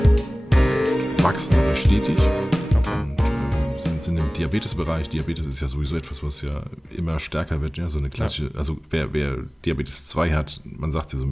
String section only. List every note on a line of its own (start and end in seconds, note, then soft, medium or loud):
0.00 0.28 A#2 loud
0.00 0.28 G#3 medium
0.00 0.28 C#4 loud
0.00 0.29 A#4 loud
0.52 0.83 C3 loud
0.52 0.84 G3 medium
0.52 0.84 D#4 medium
0.52 0.84 A#4 loud
0.84 1.33 C3 loud
0.84 1.33 G3 medium
0.84 1.34 D#4 medium
0.84 1.34 A#4 loud
1.50 1.82 C3 medium
1.50 1.82 G3 medium
1.50 1.82 D#4 medium
1.50 1.83 A#4 loud
1.87 2.79 C3 loud
1.87 2.80 G3 medium
1.87 2.80 D#4 medium
1.87 2.80 A#4 loud
3.18 3.49 A#2 loud
3.18 3.50 G#3 loud
3.18 3.50 C#4 medium
3.18 3.50 A#4 loud
3.50 3.99 A#2 loud
3.50 4.00 G#3 medium
3.50 4.00 C#4 loud
3.50 4.00 A#4 loud
4.16 4.48 A#2 loud
4.16 4.49 G#3 medium
4.16 4.49 C#4 medium
4.16 4.49 A#4 loud
4.53 5.61 A#2 loud
4.53 5.61 G#3 medium
4.53 5.62 C#4 medium
4.53 5.62 A#4 loud
5.86 6.16 C3 loud
5.86 6.17 G3 loud
5.86 6.17 D#4 medium
5.86 6.17 A#4 loud
6.17 6.66 C3 loud
6.17 6.67 G3 medium
6.17 6.67 D#4 medium
6.17 6.67 A#4 loud
6.83 7.15 C3 medium
6.83 7.15 G3 medium
6.83 7.16 D#4 medium
6.83 7.16 A#4 loud
7.20 8.12 C3 medium
7.20 8.13 G3 medium
7.20 8.13 D#4 medium
7.20 8.13 A#4 loud